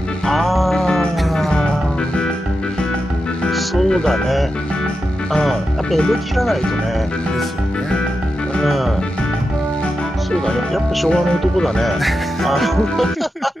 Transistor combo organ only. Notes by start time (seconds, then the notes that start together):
0.07 A3 D4 A4
0.23 A3 D4 F#4
0.71 A3 D4 E4
0.88 A3 D4 A4
1.35 A3 D4 F#4
1.51 A3 D4 F#4
1.98 B3 E4 G4
2.14 B3 E4 G4
2.62 B3 E4 G4
2.78 B3 E4 F#4
3.26 B3 E4 A4
3.41 B3 E4 G4
3.90 B3 E4 G4
4.06 B3 E4 G4
4.55 A3 D4 F#4
4.71 A3 D4 F#4
5.19 A3 D4 F#4
5.34 A3 D4 F#4
5.83 A3 D4 F#4
5.99 A3 D4 F#4
6.47 A3 D4 F#4
6.64 A3 D4 F#4
7.11 B3 E4 G4
7.26 B3 E4 F#4
7.74 B3 E4 A4
7.89 B3 E4 G4
8.38 A3 D4 F#4
8.53 A3 D4 F#4
9.01 A3 D4 A4
9.17 A3 D4 F#4
9.82 A3 D4 F#4
9.98 A3 D4 F#4
10.30 A3 D4 A4
10.45 A3 D4 F#4
11.11 A3 D4 F#4
11.26 A3 D4 F#4
11.59 A3 D4 E4
11.75 A3 D4 F#4
12.39 B3 E4 G4
12.55 B3 E4 G4
12.86 B3 E4 G4
13.02 B3 E4 G4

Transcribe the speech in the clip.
あー。そうだね。うん。やっぱ思い切らないとね。ですよね。うん。そうだね。やっぱ昭和の男だね。あ